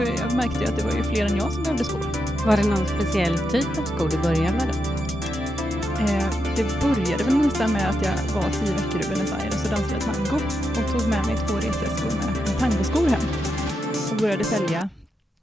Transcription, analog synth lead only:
0.00 0.66 F4 medium
1.89 2.12 G4 medium
2.14 2.25 B4 medium
2.38 2.89 C5 loud
2.88 3.38 D5 loud
3.37 3.88 B4 loud
3.86 4.12 A4 loud
4.11 5.09 G4 medium
5.58 5.84 E4 loud
5.83 6.32 F4 loud
6.56 6.79 A4 loud
6.81 7.07 A4 loud
7.06 7.30 B4 loud
7.30 7.53 A4 loud
7.55 8.49 F4 medium
9.76 9.99 G4 medium
10.01 10.46 B4 loud
10.74 11.25 C5 loud
11.24 11.48 D5 loud
11.48 12.92 D5 loud
13.45 13.71 G4 loud
13.70 14.19 A4 loud
14.44 14.66 C5 medium
14.68 14.82 C5 loud

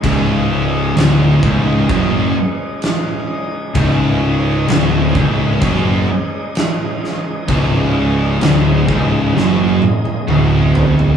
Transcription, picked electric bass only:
0.04 0.93 C#1 medium
0.97 1.40 D1 loud
1.43 1.86 C#1 medium
1.89 2.33 F#1 loud
3.75 4.65 C#1 loud
4.68 5.12 D1 loud
5.15 5.59 C#1 loud
5.62 6.05 F#1 medium
7.48 8.38 C#1 loud
8.42 8.85 D1 loud
8.88 9.32 C#1 medium
9.35 9.79 F#1 loud
10.29 11.16 D1 loud

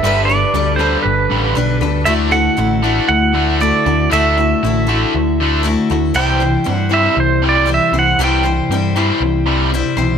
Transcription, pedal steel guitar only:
0.00 0.25 E5 medium
0.25 0.80 D5 medium
0.76 1.02 C5 medium
1.03 1.77 B4 medium
2.05 2.13 E5 medium
2.32 3.07 F#5 loud
3.08 3.57 F#5 loud
3.61 4.12 D5 medium
4.13 5.61 E5 medium
6.16 6.70 G5 loud
6.70 6.93 F#5 loud
6.94 7.19 E5 medium
7.20 7.43 C5 medium
7.49 7.70 D5 medium
7.74 7.97 E5 medium
7.99 8.22 F#5 medium
8.24 9.71 G5 medium

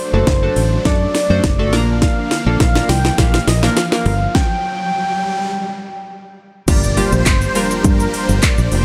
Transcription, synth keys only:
0.13 0.26 A3 medium
0.13 0.26 D4 medium
0.13 0.26 F#4 medium
0.13 0.26 A4 medium
0.42 0.62 A3 medium
0.42 0.62 D4 medium
0.42 0.62 F#4 medium
0.42 0.62 A4 medium
0.85 1.06 A3 medium
0.85 1.06 D4 medium
0.85 1.06 F#4 medium
0.85 1.06 A4 medium
1.30 1.42 A3 medium
1.30 1.42 D4 medium
1.30 1.42 F#4 medium
1.30 1.43 C5 medium
1.59 1.73 A3 medium
1.59 1.72 D4 medium
1.59 1.73 F#4 medium
1.59 1.73 A4 loud
1.73 2.31 A#3 loud
1.73 2.31 D4 medium
1.73 2.31 F4 medium
1.73 2.31 A#4 loud
2.46 2.59 A#3 medium
2.46 2.59 D4 medium
2.46 2.59 F4 medium
2.46 2.59 A4 medium
2.75 2.95 A#3 medium
2.75 2.95 D4 medium
2.75 2.95 F4 medium
2.75 2.95 A#4 medium
3.18 3.39 A#3 medium
3.18 3.39 D4 medium
3.18 3.39 F4 medium
3.18 3.39 G4 medium
3.63 3.75 A#3 medium
3.63 3.75 D4 medium
3.63 3.75 F4 medium
3.63 3.76 A#4 medium
3.92 4.11 A#3 medium
3.92 4.11 D4 medium
3.92 4.11 F4 medium
3.92 4.12 A#4 medium
6.68 6.82 G3 medium
6.68 6.82 A#3 medium
6.68 6.82 D4 medium
6.68 6.82 F4 medium
6.68 6.82 G4 medium
6.97 7.24 G3 medium
6.97 7.24 A#3 medium
6.97 7.24 D4 medium
6.97 7.24 F4 medium
6.97 7.24 G4 medium
7.55 8.08 G3 medium
7.55 8.08 A#3 medium
7.55 8.08 D4 medium
7.55 8.09 F4 medium
7.55 8.09 A#4 medium

